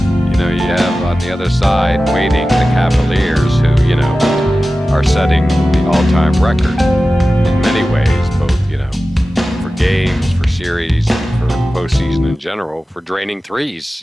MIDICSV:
0, 0, Header, 1, 9, 480
1, 0, Start_track
1, 0, Tempo, 857143
1, 915, Time_signature, 4, 2, 24, 8
1, 6922, End_track
2, 0, Start_track
2, 0, Title_t, "Clean electric guitar"
2, 0, Program_c, 0, 27
2, 335, Note_on_c, 0, 69, 61
2, 338, Note_on_c, 0, 65, 56
2, 340, Note_on_c, 0, 55, 49
2, 340, Note_on_c, 0, 60, 60
2, 392, Note_off_c, 0, 69, 0
2, 393, Note_off_c, 0, 65, 0
2, 394, Note_off_c, 0, 60, 0
2, 395, Note_off_c, 0, 55, 0
2, 437, Note_on_c, 0, 55, 86
2, 438, Note_on_c, 0, 60, 85
2, 441, Note_on_c, 0, 65, 98
2, 442, Note_on_c, 0, 69, 96
2, 536, Note_off_c, 0, 55, 0
2, 537, Note_off_c, 0, 60, 0
2, 538, Note_off_c, 0, 65, 0
2, 539, Note_off_c, 0, 69, 0
2, 1158, Note_on_c, 0, 55, 87
2, 1160, Note_on_c, 0, 62, 90
2, 1161, Note_on_c, 0, 64, 94
2, 1165, Note_on_c, 0, 69, 98
2, 1380, Note_off_c, 0, 55, 0
2, 1381, Note_off_c, 0, 62, 0
2, 1382, Note_off_c, 0, 64, 0
2, 1384, Note_off_c, 0, 69, 0
2, 2256, Note_on_c, 0, 70, 58
2, 2259, Note_on_c, 0, 67, 51
2, 2260, Note_on_c, 0, 62, 51
2, 2261, Note_on_c, 0, 58, 48
2, 2312, Note_off_c, 0, 70, 0
2, 2314, Note_off_c, 0, 67, 0
2, 2315, Note_off_c, 0, 58, 0
2, 2315, Note_off_c, 0, 62, 0
2, 2356, Note_on_c, 0, 58, 87
2, 2357, Note_on_c, 0, 62, 101
2, 2361, Note_on_c, 0, 67, 94
2, 2362, Note_on_c, 0, 70, 94
2, 2456, Note_off_c, 0, 58, 0
2, 2456, Note_off_c, 0, 62, 0
2, 2458, Note_off_c, 0, 67, 0
2, 2458, Note_off_c, 0, 70, 0
2, 3079, Note_on_c, 0, 60, 83
2, 3080, Note_on_c, 0, 64, 94
2, 3083, Note_on_c, 0, 66, 87
2, 3084, Note_on_c, 0, 71, 92
2, 3300, Note_off_c, 0, 60, 0
2, 3301, Note_off_c, 0, 64, 0
2, 3303, Note_off_c, 0, 66, 0
2, 3303, Note_off_c, 0, 71, 0
2, 4175, Note_on_c, 0, 72, 58
2, 4176, Note_on_c, 0, 67, 52
2, 4178, Note_on_c, 0, 65, 48
2, 4181, Note_on_c, 0, 60, 47
2, 4232, Note_off_c, 0, 72, 0
2, 4233, Note_off_c, 0, 67, 0
2, 4234, Note_off_c, 0, 65, 0
2, 4235, Note_off_c, 0, 60, 0
2, 4275, Note_on_c, 0, 60, 75
2, 4277, Note_on_c, 0, 65, 82
2, 4279, Note_on_c, 0, 67, 78
2, 4281, Note_on_c, 0, 72, 87
2, 4375, Note_off_c, 0, 60, 0
2, 4376, Note_off_c, 0, 65, 0
2, 4377, Note_off_c, 0, 67, 0
2, 4378, Note_off_c, 0, 72, 0
2, 6435, Note_on_c, 0, 60, 77
2, 6438, Note_on_c, 0, 65, 71
2, 6439, Note_on_c, 0, 67, 79
2, 6440, Note_on_c, 0, 72, 88
2, 6535, Note_off_c, 0, 60, 0
2, 6537, Note_off_c, 0, 65, 0
2, 6537, Note_off_c, 0, 67, 0
2, 6538, Note_off_c, 0, 72, 0
2, 6922, End_track
3, 0, Start_track
3, 0, Title_t, "Tine electric piano"
3, 0, Program_c, 1, 4
3, 0, Note_on_c, 1, 53, 55
3, 0, Note_on_c, 1, 57, 56
3, 0, Note_on_c, 1, 60, 69
3, 61, Control_c, 1, 64, 127
3, 291, Note_off_c, 1, 53, 0
3, 293, Note_off_c, 1, 57, 0
3, 295, Note_off_c, 1, 60, 0
3, 919, Note_on_c, 1, 79, 109
3, 920, Note_on_c, 1, 52, 56
3, 922, Control_c, 1, 64, 0
3, 923, Note_on_c, 1, 57, 56
3, 926, Note_on_c, 1, 62, 63
3, 929, Note_on_c, 1, 72, 81
3, 1025, Control_c, 1, 64, 127
3, 1114, Note_off_c, 1, 72, 0
3, 1118, Note_on_c, 1, 76, 68
3, 1130, Note_off_c, 1, 79, 0
3, 1153, Note_off_c, 1, 76, 0
3, 1157, Note_on_c, 1, 77, 85
3, 1166, Note_on_c, 1, 69, 65
3, 1251, Note_off_c, 1, 52, 0
3, 1252, Note_off_c, 1, 57, 0
3, 1254, Note_off_c, 1, 62, 0
3, 1384, Note_off_c, 1, 69, 0
3, 1400, Note_on_c, 1, 78, 105
3, 1401, Note_on_c, 1, 51, 56
3, 1403, Note_off_c, 1, 77, 0
3, 1403, Control_c, 1, 64, 0
3, 1404, Note_on_c, 1, 56, 54
3, 1408, Note_on_c, 1, 61, 67
3, 1408, Note_on_c, 1, 71, 72
3, 1501, Control_c, 1, 64, 127
3, 1855, Note_off_c, 1, 51, 0
3, 1855, Note_off_c, 1, 78, 0
3, 1857, Note_off_c, 1, 56, 0
3, 1859, Note_off_c, 1, 61, 0
3, 1859, Note_off_c, 1, 71, 0
3, 1876, Note_on_c, 1, 74, 91
3, 1879, Note_on_c, 1, 50, 61
3, 1881, Control_c, 1, 64, 0
3, 1883, Note_on_c, 1, 55, 53
3, 1886, Note_on_c, 1, 60, 63
3, 1888, Note_on_c, 1, 65, 76
3, 1972, Control_c, 1, 64, 127
3, 2306, Note_off_c, 1, 65, 0
3, 2323, Note_on_c, 1, 75, 64
3, 2335, Note_off_c, 1, 74, 0
3, 2356, Note_off_c, 1, 75, 0
3, 2358, Note_on_c, 1, 76, 98
3, 2370, Note_on_c, 1, 67, 78
3, 2575, Note_off_c, 1, 50, 0
3, 2577, Note_off_c, 1, 55, 0
3, 2578, Note_off_c, 1, 60, 0
3, 2814, Note_off_c, 1, 76, 0
3, 2820, Note_off_c, 1, 67, 0
3, 2835, Note_on_c, 1, 78, 87
3, 2839, Note_on_c, 1, 52, 59
3, 2842, Note_on_c, 1, 54, 56
3, 2843, Control_c, 1, 64, 0
3, 2844, Note_on_c, 1, 59, 55
3, 2845, Note_on_c, 1, 60, 61
3, 2847, Note_on_c, 1, 69, 66
3, 2937, Control_c, 1, 64, 127
3, 3170, Note_off_c, 1, 52, 0
3, 3172, Note_off_c, 1, 54, 0
3, 3173, Note_off_c, 1, 59, 0
3, 3173, Note_off_c, 1, 60, 0
3, 3321, Control_c, 1, 64, 0
3, 3321, Note_on_c, 1, 54, 58
3, 3325, Note_on_c, 1, 58, 52
3, 3329, Note_on_c, 1, 60, 58
3, 3412, Control_c, 1, 64, 127
3, 3532, Note_off_c, 1, 78, 0
3, 3539, Note_off_c, 1, 69, 0
3, 3775, Note_off_c, 1, 54, 0
3, 3777, Note_off_c, 1, 58, 0
3, 3779, Note_off_c, 1, 60, 0
3, 3797, Note_on_c, 1, 79, 105
3, 3801, Note_on_c, 1, 53, 61
3, 3803, Control_c, 1, 64, 0
3, 3804, Note_on_c, 1, 57, 55
3, 3807, Note_on_c, 1, 60, 70
3, 3809, Note_on_c, 1, 72, 88
3, 3918, Control_c, 1, 64, 127
3, 4493, Note_off_c, 1, 79, 0
3, 4496, Note_off_c, 1, 53, 0
3, 4497, Note_off_c, 1, 57, 0
3, 4499, Note_off_c, 1, 60, 0
3, 4499, Note_off_c, 1, 72, 0
3, 4761, Control_c, 1, 64, 0
3, 4852, Control_c, 1, 64, 127
3, 5003, Note_on_c, 1, 53, 49
3, 5006, Note_on_c, 1, 57, 42
3, 5010, Note_on_c, 1, 60, 51
3, 5697, Note_off_c, 1, 53, 0
3, 5698, Note_off_c, 1, 57, 0
3, 5700, Note_off_c, 1, 60, 0
3, 6682, Note_on_c, 1, 50, 70
3, 6683, Control_c, 1, 64, 0
3, 6686, Note_on_c, 1, 55, 62
3, 6689, Note_on_c, 1, 60, 73
3, 6692, Note_on_c, 1, 64, 82
3, 6785, Control_c, 1, 64, 127
3, 6922, Note_off_c, 1, 50, 0
3, 6922, Note_off_c, 1, 55, 0
3, 6922, Note_off_c, 1, 60, 0
3, 6922, Note_off_c, 1, 64, 0
3, 6922, End_track
4, 0, Start_track
4, 0, Title_t, "String section"
4, 0, Program_c, 2, 48
4, 0, Note_on_c, 2, 48, 61
4, 0, Note_on_c, 2, 57, 67
4, 0, Note_on_c, 2, 65, 82
4, 895, Note_off_c, 2, 48, 0
4, 905, Note_off_c, 2, 65, 0
4, 912, Note_on_c, 2, 50, 72
4, 913, Note_on_c, 2, 52, 77
4, 1380, Note_off_c, 2, 57, 0
4, 1388, Note_off_c, 2, 50, 0
4, 1389, Note_off_c, 2, 52, 0
4, 1396, Note_on_c, 2, 59, 63
4, 1397, Note_on_c, 2, 68, 73
4, 1398, Note_on_c, 2, 51, 78
4, 1870, Note_on_c, 2, 58, 70
4, 1870, Note_on_c, 2, 67, 77
4, 1871, Note_off_c, 2, 51, 0
4, 1871, Note_off_c, 2, 59, 0
4, 1871, Note_off_c, 2, 68, 0
4, 1873, Note_on_c, 2, 50, 79
4, 2823, Note_off_c, 2, 58, 0
4, 2823, Note_off_c, 2, 67, 0
4, 2824, Note_off_c, 2, 50, 0
4, 2834, Note_on_c, 2, 71, 61
4, 2835, Note_on_c, 2, 64, 59
4, 2835, Note_on_c, 2, 66, 73
4, 2836, Note_on_c, 2, 48, 75
4, 3310, Note_off_c, 2, 64, 0
4, 3310, Note_off_c, 2, 71, 0
4, 3316, Note_on_c, 2, 58, 63
4, 3785, Note_off_c, 2, 66, 0
4, 3786, Note_off_c, 2, 48, 0
4, 3791, Note_off_c, 2, 58, 0
4, 3796, Note_on_c, 2, 48, 77
4, 3797, Note_on_c, 2, 55, 67
4, 3798, Note_on_c, 2, 65, 89
4, 4746, Note_off_c, 2, 48, 0
4, 4746, Note_off_c, 2, 55, 0
4, 4747, Note_off_c, 2, 65, 0
4, 6922, End_track
5, 0, Start_track
5, 0, Title_t, "Horn section"
5, 0, Program_c, 3, 61
5, 4275, Note_on_c, 3, 53, 72
5, 4275, Note_on_c, 3, 60, 72
5, 4275, Note_on_c, 3, 65, 78
5, 4276, Note_on_c, 3, 50, 74
5, 4365, Note_off_c, 3, 50, 0
5, 4365, Note_off_c, 3, 53, 0
5, 4365, Note_off_c, 3, 60, 0
5, 4365, Note_off_c, 3, 65, 0
5, 4515, Note_on_c, 3, 53, 64
5, 4515, Note_on_c, 3, 60, 75
5, 4515, Note_on_c, 3, 65, 70
5, 4516, Note_on_c, 3, 50, 61
5, 4674, Note_off_c, 3, 53, 0
5, 4674, Note_off_c, 3, 60, 0
5, 4674, Note_off_c, 3, 65, 0
5, 4675, Note_off_c, 3, 50, 0
5, 6922, End_track
6, 0, Start_track
6, 0, Title_t, "Fingered electric bass"
6, 0, Program_c, 4, 33
6, 0, Note_on_c, 4, 31, 96
6, 359, Note_off_c, 4, 31, 0
6, 577, Note_on_c, 4, 29, 87
6, 659, Note_off_c, 4, 29, 0
6, 818, Note_on_c, 4, 35, 86
6, 900, Note_off_c, 4, 35, 0
6, 915, Note_on_c, 4, 36, 93
6, 1311, Note_off_c, 4, 36, 0
6, 1401, Note_on_c, 4, 35, 111
6, 1794, Note_off_c, 4, 35, 0
6, 1890, Note_on_c, 4, 34, 100
6, 2280, Note_off_c, 4, 34, 0
6, 2497, Note_on_c, 4, 31, 90
6, 2580, Note_off_c, 4, 31, 0
6, 2735, Note_on_c, 4, 37, 85
6, 2818, Note_off_c, 4, 37, 0
6, 2836, Note_on_c, 4, 38, 97
6, 3231, Note_off_c, 4, 38, 0
6, 3318, Note_on_c, 4, 38, 100
6, 3712, Note_off_c, 4, 38, 0
6, 3810, Note_on_c, 4, 31, 90
6, 3918, Note_off_c, 4, 31, 0
6, 3938, Note_on_c, 4, 29, 81
6, 4020, Note_off_c, 4, 29, 0
6, 4036, Note_on_c, 4, 33, 96
6, 4149, Note_off_c, 4, 33, 0
6, 4174, Note_on_c, 4, 31, 87
6, 4258, Note_off_c, 4, 31, 0
6, 4416, Note_on_c, 4, 33, 78
6, 4499, Note_off_c, 4, 33, 0
6, 4514, Note_on_c, 4, 29, 86
6, 4628, Note_off_c, 4, 29, 0
6, 4658, Note_on_c, 4, 30, 90
6, 4740, Note_off_c, 4, 30, 0
6, 4756, Note_on_c, 4, 31, 87
6, 5151, Note_off_c, 4, 31, 0
6, 5493, Note_on_c, 4, 31, 79
6, 5683, Note_off_c, 4, 31, 0
6, 5720, Note_on_c, 4, 29, 80
6, 5916, Note_off_c, 4, 29, 0
6, 6104, Note_on_c, 4, 33, 81
6, 6184, Note_off_c, 4, 33, 0
6, 6338, Note_on_c, 4, 34, 70
6, 6441, Note_off_c, 4, 34, 0
6, 6441, Note_on_c, 4, 35, 72
6, 6636, Note_off_c, 4, 35, 0
6, 6678, Note_on_c, 4, 36, 82
6, 6875, Note_off_c, 4, 36, 0
6, 6922, End_track
7, 0, Start_track
7, 0, Title_t, "Muted clean electric guitar strokes"
7, 6199, Note_on_c, 9, 29, 33
7, 6255, Note_off_c, 9, 29, 0
7, 6922, End_track
8, 0, Start_track
8, 0, Title_t, "Muted fingered electric bass strokes"
8, 439, Note_on_c, 9, 29, 49
8, 495, Note_off_c, 9, 29, 0
8, 2360, Note_on_c, 9, 29, 51
8, 2416, Note_off_c, 9, 29, 0
8, 5379, Note_on_c, 9, 29, 49
8, 5435, Note_off_c, 9, 29, 0
8, 6922, End_track
9, 0, Start_track
9, 0, Title_t, "Drums"
9, 190, Note_on_c, 9, 42, 53
9, 192, Note_on_c, 9, 36, 86
9, 246, Note_off_c, 9, 42, 0
9, 248, Note_off_c, 9, 36, 0
9, 327, Note_on_c, 9, 42, 39
9, 383, Note_off_c, 9, 42, 0
9, 432, Note_on_c, 9, 42, 88
9, 448, Note_on_c, 9, 38, 118
9, 488, Note_off_c, 9, 42, 0
9, 504, Note_off_c, 9, 38, 0
9, 671, Note_on_c, 9, 42, 70
9, 727, Note_off_c, 9, 42, 0
9, 810, Note_on_c, 9, 42, 38
9, 866, Note_off_c, 9, 42, 0
9, 911, Note_on_c, 9, 42, 82
9, 913, Note_on_c, 9, 36, 110
9, 967, Note_off_c, 9, 42, 0
9, 969, Note_off_c, 9, 36, 0
9, 1156, Note_on_c, 9, 42, 73
9, 1212, Note_off_c, 9, 42, 0
9, 1288, Note_on_c, 9, 42, 33
9, 1292, Note_on_c, 9, 36, 91
9, 1344, Note_off_c, 9, 42, 0
9, 1348, Note_off_c, 9, 36, 0
9, 1396, Note_on_c, 9, 42, 73
9, 1406, Note_on_c, 9, 38, 97
9, 1452, Note_off_c, 9, 42, 0
9, 1462, Note_off_c, 9, 38, 0
9, 1626, Note_on_c, 9, 42, 75
9, 1646, Note_on_c, 9, 38, 35
9, 1647, Note_on_c, 9, 36, 87
9, 1682, Note_off_c, 9, 42, 0
9, 1702, Note_off_c, 9, 38, 0
9, 1703, Note_off_c, 9, 36, 0
9, 1767, Note_on_c, 9, 42, 38
9, 1769, Note_on_c, 9, 36, 92
9, 1786, Note_on_c, 9, 38, 42
9, 1823, Note_off_c, 9, 42, 0
9, 1825, Note_off_c, 9, 36, 0
9, 1842, Note_off_c, 9, 38, 0
9, 1881, Note_on_c, 9, 42, 78
9, 1888, Note_on_c, 9, 36, 88
9, 1937, Note_off_c, 9, 42, 0
9, 1944, Note_off_c, 9, 36, 0
9, 2112, Note_on_c, 9, 42, 51
9, 2113, Note_on_c, 9, 36, 77
9, 2168, Note_off_c, 9, 42, 0
9, 2169, Note_off_c, 9, 36, 0
9, 2249, Note_on_c, 9, 42, 36
9, 2305, Note_off_c, 9, 42, 0
9, 2351, Note_on_c, 9, 42, 86
9, 2367, Note_on_c, 9, 38, 113
9, 2407, Note_off_c, 9, 42, 0
9, 2423, Note_off_c, 9, 38, 0
9, 2592, Note_on_c, 9, 42, 72
9, 2648, Note_off_c, 9, 42, 0
9, 2732, Note_on_c, 9, 42, 32
9, 2788, Note_off_c, 9, 42, 0
9, 2834, Note_on_c, 9, 36, 113
9, 2834, Note_on_c, 9, 42, 87
9, 2890, Note_off_c, 9, 36, 0
9, 2890, Note_off_c, 9, 42, 0
9, 3077, Note_on_c, 9, 42, 72
9, 3133, Note_off_c, 9, 42, 0
9, 3212, Note_on_c, 9, 42, 38
9, 3213, Note_on_c, 9, 36, 92
9, 3268, Note_off_c, 9, 42, 0
9, 3269, Note_off_c, 9, 36, 0
9, 3319, Note_on_c, 9, 42, 75
9, 3328, Note_on_c, 9, 38, 107
9, 3375, Note_off_c, 9, 42, 0
9, 3384, Note_off_c, 9, 38, 0
9, 3547, Note_on_c, 9, 42, 68
9, 3568, Note_on_c, 9, 36, 78
9, 3603, Note_off_c, 9, 42, 0
9, 3624, Note_off_c, 9, 36, 0
9, 3689, Note_on_c, 9, 36, 101
9, 3689, Note_on_c, 9, 42, 36
9, 3708, Note_on_c, 9, 38, 39
9, 3745, Note_off_c, 9, 36, 0
9, 3745, Note_off_c, 9, 42, 0
9, 3764, Note_off_c, 9, 38, 0
9, 3801, Note_on_c, 9, 42, 75
9, 3809, Note_on_c, 9, 36, 85
9, 3857, Note_off_c, 9, 42, 0
9, 3865, Note_off_c, 9, 36, 0
9, 4033, Note_on_c, 9, 36, 85
9, 4034, Note_on_c, 9, 42, 52
9, 4089, Note_off_c, 9, 36, 0
9, 4090, Note_off_c, 9, 42, 0
9, 4170, Note_on_c, 9, 42, 37
9, 4226, Note_off_c, 9, 42, 0
9, 4275, Note_on_c, 9, 42, 94
9, 4291, Note_on_c, 9, 38, 119
9, 4331, Note_off_c, 9, 42, 0
9, 4347, Note_off_c, 9, 38, 0
9, 4513, Note_on_c, 9, 36, 95
9, 4514, Note_on_c, 9, 42, 67
9, 4569, Note_off_c, 9, 36, 0
9, 4570, Note_off_c, 9, 42, 0
9, 4653, Note_on_c, 9, 42, 36
9, 4709, Note_off_c, 9, 42, 0
9, 4754, Note_on_c, 9, 36, 108
9, 4754, Note_on_c, 9, 42, 70
9, 4810, Note_off_c, 9, 36, 0
9, 4810, Note_off_c, 9, 42, 0
9, 4997, Note_on_c, 9, 42, 60
9, 5053, Note_off_c, 9, 42, 0
9, 5131, Note_on_c, 9, 42, 51
9, 5134, Note_on_c, 9, 36, 91
9, 5187, Note_off_c, 9, 42, 0
9, 5190, Note_off_c, 9, 36, 0
9, 5239, Note_on_c, 9, 42, 61
9, 5249, Note_on_c, 9, 38, 97
9, 5295, Note_off_c, 9, 42, 0
9, 5305, Note_off_c, 9, 38, 0
9, 5471, Note_on_c, 9, 42, 62
9, 5490, Note_on_c, 9, 36, 82
9, 5490, Note_on_c, 9, 38, 28
9, 5527, Note_off_c, 9, 42, 0
9, 5546, Note_off_c, 9, 36, 0
9, 5546, Note_off_c, 9, 38, 0
9, 5630, Note_on_c, 9, 38, 39
9, 5686, Note_off_c, 9, 38, 0
9, 5723, Note_on_c, 9, 42, 66
9, 5779, Note_off_c, 9, 42, 0
9, 5846, Note_on_c, 9, 36, 92
9, 5902, Note_off_c, 9, 36, 0
9, 5958, Note_on_c, 9, 42, 50
9, 6014, Note_off_c, 9, 42, 0
9, 6101, Note_on_c, 9, 36, 85
9, 6157, Note_off_c, 9, 36, 0
9, 6199, Note_on_c, 9, 42, 82
9, 6216, Note_on_c, 9, 38, 107
9, 6255, Note_off_c, 9, 42, 0
9, 6272, Note_off_c, 9, 38, 0
9, 6438, Note_on_c, 9, 42, 56
9, 6494, Note_off_c, 9, 42, 0
9, 6578, Note_on_c, 9, 42, 36
9, 6634, Note_off_c, 9, 42, 0
9, 6676, Note_on_c, 9, 36, 105
9, 6677, Note_on_c, 9, 42, 78
9, 6732, Note_off_c, 9, 36, 0
9, 6733, Note_off_c, 9, 42, 0
9, 6922, End_track
0, 0, End_of_file